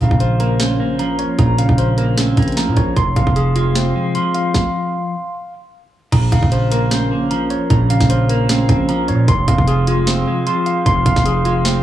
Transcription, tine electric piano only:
0.00 1.19 F5 medium
0.00 0.98 A#5 loud
0.20 1.39 C5 loud
0.40 1.58 A#4 medium
0.60 1.78 C#4 loud
0.80 1.98 A#3 medium
0.99 1.38 A#5 medium
1.19 2.37 C#5 medium
1.39 2.56 A#5 loud
1.58 2.77 F5 medium
1.78 2.97 C5 loud
1.98 2.97 A#4 medium
2.18 2.97 C#4 medium
2.37 2.97 C4 medium
2.57 2.97 A#5 loud
2.77 2.97 C#5 medium
2.96 4.14 C6 loud
3.16 4.33 F5 medium
3.36 4.54 G#4 medium
3.56 4.74 F4 medium
3.75 4.94 C4 medium
3.95 5.14 F3 medium
4.15 5.33 C6 medium
4.35 5.53 F5 medium
6.12 7.30 A#5 loud
6.32 7.51 F5 medium
6.52 7.70 C5 loud
6.72 7.90 A#4 medium
6.91 8.10 C#4 loud
7.11 8.29 A#3 medium
7.31 7.69 A#5 medium
7.50 8.69 C#5 medium
7.70 8.88 A#5 loud
7.90 9.08 F5 medium
8.10 9.28 C5 loud
8.29 9.28 A#4 medium
8.49 9.28 C#4 medium
8.69 9.28 C4 medium
8.89 9.28 A#5 loud
9.09 9.28 C#5 medium
9.28 10.45 C6 loud
9.48 10.65 F5 medium
9.68 10.86 G#4 loud
9.87 11.06 F4 medium
10.07 11.25 C4 medium
10.27 11.45 F3 medium
10.47 10.85 C6 loud
10.66 11.05 F5 medium
10.86 11.83 C6 loud
11.06 11.83 F5 loud
11.25 11.83 G#4 loud
11.45 11.83 F4 medium
11.65 11.83 C4 loud

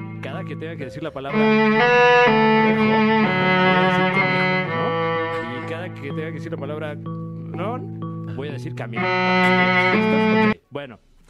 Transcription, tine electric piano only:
0.00 0.84 A2 soft
0.00 0.33 E3 soft
0.33 0.80 E3 soft
0.81 4.62 D2 soft
1.30 2.25 D3 soft
1.78 3.66 E3 soft
2.26 3.21 D3 soft
2.75 4.63 A2 soft
3.22 4.18 D3 soft
3.71 4.64 E3 soft
4.19 4.66 D3 soft
4.68 5.62 A2 medium
5.16 6.09 E3 soft
5.63 6.57 A2 soft
6.10 7.05 E3 medium
6.58 7.53 A2 soft
7.06 8.01 E3 soft
7.54 8.47 A2 soft
8.02 8.48 E3 soft
8.50 9.44 B2 medium
8.97 9.91 F#3 soft
9.45 10.39 B2 soft
9.92 10.53 F#3 soft
10.40 10.53 B2 soft

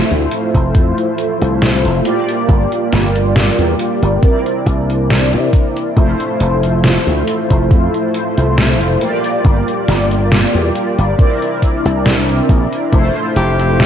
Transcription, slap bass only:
0.11 0.26 D2 loud
0.54 0.76 F1 medium
0.75 0.91 F2 medium
1.41 1.86 C2 medium
1.85 2.00 F1 medium
2.49 2.65 G1 medium
2.92 3.48 G1 medium
3.59 3.73 E2 loud
4.02 4.17 G1 medium
4.66 5.35 C2 medium
5.33 5.48 C3 medium
5.97 6.13 F1 medium
6.40 6.96 F1 medium
7.07 7.21 D2 loud
7.50 7.72 F1 medium
7.71 7.87 F2 medium
8.37 8.81 C2 medium
8.81 8.95 F1 medium
9.45 9.61 G1 medium
9.88 10.44 G1 medium
10.55 10.69 E2 loud
10.98 11.13 G1 medium
11.85 12.40 C2 medium
12.49 12.66 A#1 medium
12.93 13.09 F1 medium
13.36 13.85 F1 medium

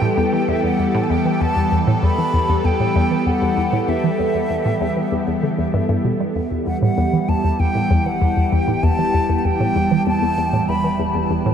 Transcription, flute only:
0.00 0.50 G5 loud
0.49 0.63 E5 medium
0.64 1.05 F#5 medium
1.03 1.12 A5 medium
1.11 1.43 G5 medium
1.41 1.76 A5 medium
2.03 2.66 B5 medium
2.65 3.28 G5 medium
3.27 3.90 F#5 medium
3.89 5.74 E5 medium
6.67 6.81 F#5 medium
6.82 7.30 F#5 medium
7.29 7.61 A5 medium
7.60 8.08 G5 medium
8.06 8.54 F#5 medium
8.53 8.85 G5 medium
8.84 9.38 A5 loud
9.38 9.47 A5 medium
9.45 10.06 G5 medium
10.07 10.70 A5 loud
10.69 11.15 B5 loud

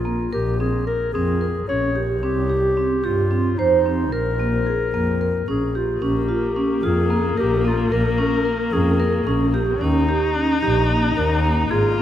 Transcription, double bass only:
0.00 0.24 A#1 medium
0.32 1.01 A#1 medium
1.14 1.60 F2 medium
1.68 2.24 A#1 medium
2.23 2.91 C2 medium
3.04 3.50 G2 medium
3.58 4.14 F2 medium
4.13 4.81 A#1 medium
4.93 5.39 F2 medium
5.48 5.94 A#1 medium
6.02 6.25 A#1 medium
6.83 7.29 F2 medium
7.37 7.83 A#1 medium
7.91 8.14 A#1 medium
8.72 9.18 F2 medium
9.26 9.72 A#1 medium
9.80 10.04 D#2 medium
10.62 11.08 A#1 medium
11.16 11.62 D#2 medium
11.70 11.93 G#1 medium

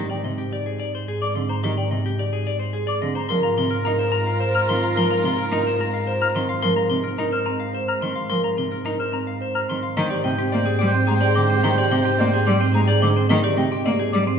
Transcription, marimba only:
0.00 0.15 G4 medium
0.25 0.42 C4 medium
0.53 0.70 G4 medium
1.08 1.26 G#4 medium
1.36 1.53 C4 medium
1.63 1.81 G4 medium
1.91 2.09 C4 medium
2.19 2.37 G4 medium
2.74 2.92 G#4 medium
3.02 3.20 C4 medium
3.30 3.48 A#4 medium
3.58 3.76 C4 medium
3.85 4.03 A#4 medium
4.40 4.59 C5 medium
4.68 4.87 C4 medium
4.96 5.14 A#4 medium
5.24 5.42 C4 medium
5.52 5.70 A#4 medium
6.07 6.26 C5 medium
6.35 6.53 C4 medium
6.63 6.81 A#4 loud
6.91 7.09 C4 medium
7.18 7.37 A#4 medium
7.46 7.64 C4 medium
7.74 7.92 C5 medium
8.01 8.20 C4 medium
8.30 8.48 A#4 medium
8.57 8.75 C4 medium
8.85 9.03 A#4 medium
9.13 9.31 C4 medium
9.41 9.59 C5 medium
9.69 9.87 C4 medium
10.11 10.29 G4 loud
10.38 10.56 C4 medium
10.67 10.84 G4 medium
10.95 11.12 C4 loud
11.22 11.40 G#4 medium
11.50 11.68 C4 medium
11.78 11.95 G4 loud
12.05 12.23 C4 medium
12.34 12.51 G4 medium
12.61 12.79 C4 loud
12.88 13.06 G#4 loud
13.16 13.34 C4 medium
13.44 13.62 G4 loud
13.71 13.90 C4 medium
13.99 14.17 G4 medium
14.27 14.38 C4 loud

